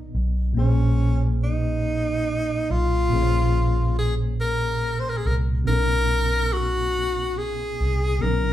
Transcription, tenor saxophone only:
0, 0, Header, 1, 2, 480
1, 0, Start_track
1, 0, Tempo, 851064
1, 312, Time_signature, 6, 3, 24, 8
1, 4808, End_track
2, 0, Start_track
2, 0, Title_t, "Tenor saxophone"
2, 0, Program_c, 0, 66
2, 0, Note_on_c, 0, 63, 90
2, 74, Note_off_c, 0, 63, 0
2, 328, Note_on_c, 0, 61, 83
2, 778, Note_off_c, 0, 61, 0
2, 810, Note_on_c, 0, 63, 92
2, 1526, Note_on_c, 0, 65, 103
2, 1535, Note_off_c, 0, 63, 0
2, 2239, Note_off_c, 0, 65, 0
2, 2248, Note_on_c, 0, 68, 90
2, 2338, Note_off_c, 0, 68, 0
2, 2484, Note_on_c, 0, 70, 99
2, 2816, Note_on_c, 0, 72, 86
2, 2825, Note_off_c, 0, 70, 0
2, 2871, Note_on_c, 0, 70, 87
2, 2879, Note_off_c, 0, 72, 0
2, 2917, Note_on_c, 0, 68, 88
2, 2926, Note_off_c, 0, 70, 0
2, 2971, Note_on_c, 0, 70, 88
2, 2980, Note_off_c, 0, 68, 0
2, 3017, Note_off_c, 0, 70, 0
2, 3200, Note_on_c, 0, 70, 112
2, 3682, Note_on_c, 0, 66, 111
2, 3690, Note_off_c, 0, 70, 0
2, 4160, Note_on_c, 0, 68, 95
2, 4169, Note_off_c, 0, 66, 0
2, 4636, Note_on_c, 0, 70, 96
2, 4644, Note_off_c, 0, 68, 0
2, 4808, Note_off_c, 0, 70, 0
2, 4808, End_track
0, 0, End_of_file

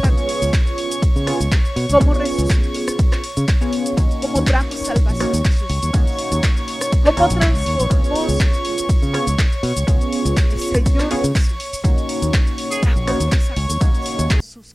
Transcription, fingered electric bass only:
0, 0, Header, 1, 3, 480
1, 0, Start_track
1, 0, Tempo, 491803
1, 40, Time_signature, 4, 2, 24, 8
1, 14058, End_track
2, 0, Start_track
2, 0, Title_t, "Fingered electric bass"
2, 0, Program_c, 0, 33
2, 38, Note_on_c, 0, 37, 100
2, 118, Note_off_c, 0, 37, 0
2, 408, Note_on_c, 0, 37, 86
2, 477, Note_off_c, 0, 37, 0
2, 1130, Note_on_c, 0, 49, 83
2, 1270, Note_off_c, 0, 49, 0
2, 1369, Note_on_c, 0, 37, 79
2, 1437, Note_off_c, 0, 37, 0
2, 1719, Note_on_c, 0, 47, 108
2, 1799, Note_off_c, 0, 47, 0
2, 1848, Note_on_c, 0, 37, 82
2, 1916, Note_off_c, 0, 37, 0
2, 1960, Note_on_c, 0, 37, 93
2, 2039, Note_off_c, 0, 37, 0
2, 2326, Note_on_c, 0, 37, 87
2, 2396, Note_off_c, 0, 37, 0
2, 3289, Note_on_c, 0, 49, 77
2, 3357, Note_off_c, 0, 49, 0
2, 3879, Note_on_c, 0, 39, 95
2, 3959, Note_off_c, 0, 39, 0
2, 4249, Note_on_c, 0, 39, 87
2, 4317, Note_off_c, 0, 39, 0
2, 4967, Note_on_c, 0, 34, 84
2, 5108, Note_off_c, 0, 34, 0
2, 5205, Note_on_c, 0, 39, 80
2, 5275, Note_off_c, 0, 39, 0
2, 5559, Note_on_c, 0, 37, 102
2, 5638, Note_off_c, 0, 37, 0
2, 5688, Note_on_c, 0, 39, 80
2, 5757, Note_off_c, 0, 39, 0
2, 6165, Note_on_c, 0, 39, 89
2, 6235, Note_off_c, 0, 39, 0
2, 6999, Note_on_c, 0, 39, 90
2, 7079, Note_off_c, 0, 39, 0
2, 7128, Note_on_c, 0, 34, 97
2, 7365, Note_off_c, 0, 34, 0
2, 7365, Note_on_c, 0, 37, 94
2, 7435, Note_off_c, 0, 37, 0
2, 7477, Note_on_c, 0, 39, 95
2, 7557, Note_off_c, 0, 39, 0
2, 7609, Note_on_c, 0, 34, 84
2, 7677, Note_off_c, 0, 34, 0
2, 7717, Note_on_c, 0, 37, 100
2, 7798, Note_off_c, 0, 37, 0
2, 8086, Note_on_c, 0, 37, 87
2, 8156, Note_off_c, 0, 37, 0
2, 8808, Note_on_c, 0, 49, 83
2, 8949, Note_off_c, 0, 49, 0
2, 9047, Note_on_c, 0, 37, 80
2, 9116, Note_off_c, 0, 37, 0
2, 9399, Note_on_c, 0, 47, 101
2, 9479, Note_off_c, 0, 47, 0
2, 9529, Note_on_c, 0, 37, 80
2, 9597, Note_off_c, 0, 37, 0
2, 9640, Note_on_c, 0, 37, 98
2, 9719, Note_off_c, 0, 37, 0
2, 10006, Note_on_c, 0, 37, 85
2, 10076, Note_off_c, 0, 37, 0
2, 10968, Note_on_c, 0, 49, 77
2, 11037, Note_off_c, 0, 49, 0
2, 11559, Note_on_c, 0, 39, 97
2, 11638, Note_off_c, 0, 39, 0
2, 11927, Note_on_c, 0, 39, 83
2, 11996, Note_off_c, 0, 39, 0
2, 12647, Note_on_c, 0, 34, 83
2, 12788, Note_off_c, 0, 34, 0
2, 12885, Note_on_c, 0, 39, 80
2, 12955, Note_off_c, 0, 39, 0
2, 13239, Note_on_c, 0, 37, 105
2, 13319, Note_off_c, 0, 37, 0
2, 13367, Note_on_c, 0, 39, 81
2, 13436, Note_off_c, 0, 39, 0
2, 13479, Note_on_c, 0, 39, 99
2, 13559, Note_off_c, 0, 39, 0
2, 13848, Note_on_c, 0, 39, 89
2, 13917, Note_off_c, 0, 39, 0
2, 14058, End_track
3, 0, Start_track
3, 0, Title_t, "Muted fingered electric bass strokes"
3, 999, Note_on_c, 9, 29, 42
3, 1096, Note_off_c, 9, 29, 0
3, 4838, Note_on_c, 9, 29, 41
3, 4936, Note_off_c, 9, 29, 0
3, 8679, Note_on_c, 9, 29, 42
3, 8777, Note_off_c, 9, 29, 0
3, 12519, Note_on_c, 9, 29, 42
3, 12617, Note_off_c, 9, 29, 0
3, 14058, End_track
0, 0, End_of_file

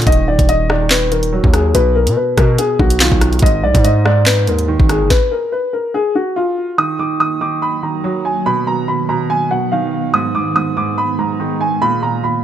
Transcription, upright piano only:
0, 0, Header, 1, 2, 480
1, 0, Start_track
1, 0, Key_signature, -6, "minor"
1, 0, Tempo, 419580
1, 78, Time_signature, 4, 2, 24, 8
1, 14229, End_track
2, 0, Start_track
2, 0, Title_t, "Upright piano"
2, 0, Program_c, 0, 0
2, 79, Note_on_c, 0, 75, 101
2, 305, Note_off_c, 0, 75, 0
2, 319, Note_on_c, 0, 74, 78
2, 545, Note_off_c, 0, 74, 0
2, 559, Note_on_c, 0, 75, 95
2, 785, Note_off_c, 0, 75, 0
2, 799, Note_on_c, 0, 74, 77
2, 1024, Note_off_c, 0, 74, 0
2, 1038, Note_on_c, 0, 71, 86
2, 1264, Note_off_c, 0, 71, 0
2, 1275, Note_on_c, 0, 70, 71
2, 1728, Note_off_c, 0, 70, 0
2, 1757, Note_on_c, 0, 68, 76
2, 1983, Note_off_c, 0, 68, 0
2, 1996, Note_on_c, 0, 71, 97
2, 2223, Note_off_c, 0, 71, 0
2, 2235, Note_on_c, 0, 70, 84
2, 2462, Note_off_c, 0, 70, 0
2, 2477, Note_on_c, 0, 71, 78
2, 2703, Note_off_c, 0, 71, 0
2, 2717, Note_on_c, 0, 70, 77
2, 2944, Note_off_c, 0, 70, 0
2, 2959, Note_on_c, 0, 68, 90
2, 3184, Note_off_c, 0, 68, 0
2, 3198, Note_on_c, 0, 66, 81
2, 3424, Note_off_c, 0, 66, 0
2, 3439, Note_on_c, 0, 65, 77
2, 3890, Note_off_c, 0, 65, 0
2, 3918, Note_on_c, 0, 75, 97
2, 4144, Note_off_c, 0, 75, 0
2, 4158, Note_on_c, 0, 74, 85
2, 4384, Note_off_c, 0, 74, 0
2, 4397, Note_on_c, 0, 75, 88
2, 4623, Note_off_c, 0, 75, 0
2, 4637, Note_on_c, 0, 74, 79
2, 4863, Note_off_c, 0, 74, 0
2, 4878, Note_on_c, 0, 71, 89
2, 5104, Note_off_c, 0, 71, 0
2, 5118, Note_on_c, 0, 70, 68
2, 5569, Note_off_c, 0, 70, 0
2, 5599, Note_on_c, 0, 68, 81
2, 5824, Note_off_c, 0, 68, 0
2, 5838, Note_on_c, 0, 71, 102
2, 6064, Note_off_c, 0, 71, 0
2, 6078, Note_on_c, 0, 70, 78
2, 6304, Note_off_c, 0, 70, 0
2, 6317, Note_on_c, 0, 71, 79
2, 6543, Note_off_c, 0, 71, 0
2, 6557, Note_on_c, 0, 70, 75
2, 6783, Note_off_c, 0, 70, 0
2, 6799, Note_on_c, 0, 68, 90
2, 7024, Note_off_c, 0, 68, 0
2, 7039, Note_on_c, 0, 66, 75
2, 7264, Note_off_c, 0, 66, 0
2, 7278, Note_on_c, 0, 65, 87
2, 7729, Note_off_c, 0, 65, 0
2, 7761, Note_on_c, 0, 87, 98
2, 7985, Note_off_c, 0, 87, 0
2, 8001, Note_on_c, 0, 86, 81
2, 8225, Note_off_c, 0, 86, 0
2, 8240, Note_on_c, 0, 87, 97
2, 8465, Note_off_c, 0, 87, 0
2, 8479, Note_on_c, 0, 86, 80
2, 8704, Note_off_c, 0, 86, 0
2, 8719, Note_on_c, 0, 83, 88
2, 8945, Note_off_c, 0, 83, 0
2, 8959, Note_on_c, 0, 82, 70
2, 9410, Note_off_c, 0, 82, 0
2, 9438, Note_on_c, 0, 80, 78
2, 9664, Note_off_c, 0, 80, 0
2, 9678, Note_on_c, 0, 83, 100
2, 9904, Note_off_c, 0, 83, 0
2, 9920, Note_on_c, 0, 82, 85
2, 10145, Note_off_c, 0, 82, 0
2, 10159, Note_on_c, 0, 83, 78
2, 10385, Note_off_c, 0, 83, 0
2, 10397, Note_on_c, 0, 82, 80
2, 10623, Note_off_c, 0, 82, 0
2, 10637, Note_on_c, 0, 80, 92
2, 10863, Note_off_c, 0, 80, 0
2, 10877, Note_on_c, 0, 78, 83
2, 11103, Note_off_c, 0, 78, 0
2, 11116, Note_on_c, 0, 77, 82
2, 11568, Note_off_c, 0, 77, 0
2, 11597, Note_on_c, 0, 87, 95
2, 11823, Note_off_c, 0, 87, 0
2, 11838, Note_on_c, 0, 86, 84
2, 12064, Note_off_c, 0, 86, 0
2, 12077, Note_on_c, 0, 87, 87
2, 12303, Note_off_c, 0, 87, 0
2, 12319, Note_on_c, 0, 86, 83
2, 12544, Note_off_c, 0, 86, 0
2, 12559, Note_on_c, 0, 83, 91
2, 12784, Note_off_c, 0, 83, 0
2, 12799, Note_on_c, 0, 82, 72
2, 13250, Note_off_c, 0, 82, 0
2, 13277, Note_on_c, 0, 80, 85
2, 13503, Note_off_c, 0, 80, 0
2, 13518, Note_on_c, 0, 83, 103
2, 13744, Note_off_c, 0, 83, 0
2, 13758, Note_on_c, 0, 82, 82
2, 13984, Note_off_c, 0, 82, 0
2, 13998, Note_on_c, 0, 83, 77
2, 14224, Note_off_c, 0, 83, 0
2, 14229, End_track
0, 0, End_of_file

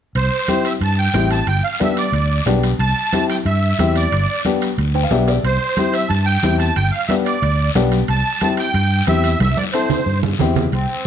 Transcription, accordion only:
0, 0, Header, 1, 2, 480
1, 0, Start_track
1, 0, Key_signature, 0, "major"
1, 0, Tempo, 330579
1, 221, Time_signature, 4, 2, 24, 8
1, 16065, End_track
2, 0, Start_track
2, 0, Title_t, "Accordion"
2, 0, Program_c, 0, 21
2, 243, Note_on_c, 0, 72, 87
2, 951, Note_on_c, 0, 76, 82
2, 975, Note_off_c, 0, 72, 0
2, 1057, Note_off_c, 0, 76, 0
2, 1208, Note_on_c, 0, 81, 90
2, 1420, Note_off_c, 0, 81, 0
2, 1426, Note_on_c, 0, 79, 92
2, 1871, Note_off_c, 0, 79, 0
2, 1911, Note_on_c, 0, 81, 90
2, 2131, Note_off_c, 0, 81, 0
2, 2151, Note_on_c, 0, 79, 93
2, 2371, Note_off_c, 0, 79, 0
2, 2379, Note_on_c, 0, 77, 83
2, 2604, Note_off_c, 0, 77, 0
2, 2629, Note_on_c, 0, 76, 78
2, 2871, Note_on_c, 0, 74, 70
2, 2874, Note_off_c, 0, 76, 0
2, 3537, Note_off_c, 0, 74, 0
2, 4056, Note_on_c, 0, 81, 105
2, 4729, Note_off_c, 0, 81, 0
2, 4784, Note_on_c, 0, 79, 84
2, 4892, Note_off_c, 0, 79, 0
2, 5025, Note_on_c, 0, 76, 78
2, 5754, Note_on_c, 0, 74, 81
2, 5765, Note_off_c, 0, 76, 0
2, 6418, Note_off_c, 0, 74, 0
2, 7912, Note_on_c, 0, 72, 91
2, 8613, Note_on_c, 0, 76, 86
2, 8647, Note_off_c, 0, 72, 0
2, 8840, Note_off_c, 0, 76, 0
2, 8843, Note_on_c, 0, 81, 93
2, 9074, Note_off_c, 0, 81, 0
2, 9081, Note_on_c, 0, 79, 91
2, 9536, Note_off_c, 0, 79, 0
2, 9564, Note_on_c, 0, 81, 93
2, 9813, Note_on_c, 0, 79, 99
2, 9819, Note_off_c, 0, 81, 0
2, 10036, Note_on_c, 0, 77, 78
2, 10039, Note_off_c, 0, 79, 0
2, 10268, Note_on_c, 0, 76, 87
2, 10270, Note_off_c, 0, 77, 0
2, 10383, Note_off_c, 0, 76, 0
2, 10524, Note_on_c, 0, 74, 80
2, 11200, Note_off_c, 0, 74, 0
2, 11751, Note_on_c, 0, 81, 108
2, 12414, Note_off_c, 0, 81, 0
2, 12476, Note_on_c, 0, 79, 100
2, 13137, Note_off_c, 0, 79, 0
2, 13190, Note_on_c, 0, 76, 96
2, 13642, Note_off_c, 0, 76, 0
2, 13664, Note_on_c, 0, 76, 92
2, 13896, Note_on_c, 0, 74, 78
2, 13908, Note_off_c, 0, 76, 0
2, 14005, Note_off_c, 0, 74, 0
2, 14120, Note_on_c, 0, 72, 73
2, 14797, Note_off_c, 0, 72, 0
2, 15586, Note_on_c, 0, 60, 86
2, 16065, Note_off_c, 0, 60, 0
2, 16065, End_track
0, 0, End_of_file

